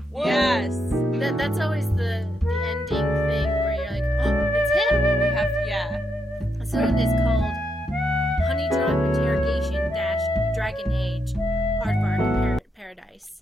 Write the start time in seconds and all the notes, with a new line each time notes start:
Already playing: D2
0.24 F#3 B3 E4 G#4
0.41 F#2
0.91 B2 F3 A#3 D#4 G4
1.25 E3 D4 F#4 A4
1.41 G#2
1.91 F#2
2.41 E2 B4
2.90 D2 C#3 F#4 G#4 A4 D5
3.40 C#2
3.45 E5
3.77 C#5
3.90 B1
3.95 D5
4.24 G#3 C#4 F#4 A4
4.40 A1
4.74 muted upright bass stroke
4.91 B1 F#3 B3 E4 G#4
5.41 A1
5.90 G#1
6.40 A1
6.72 B2 E3 A3 D4 E4 E5
6.89 B1 E5
7.39 E2 G#5
7.88 D2 F#5
8.37 E2 E5
8.70 C#4 F#4 G#4 B4
8.87 D2 F#3 B3 E4 A4 C#5
9.36 C#2
9.72 D5
9.86 E2
9.90 E5
10.36 A1
10.69 C#5, muted upright bass stroke
10.85 B1
11.35 E1 E5
11.84 G#1 F#5
12.18 F#3 B3 E4 A4
12.34 A1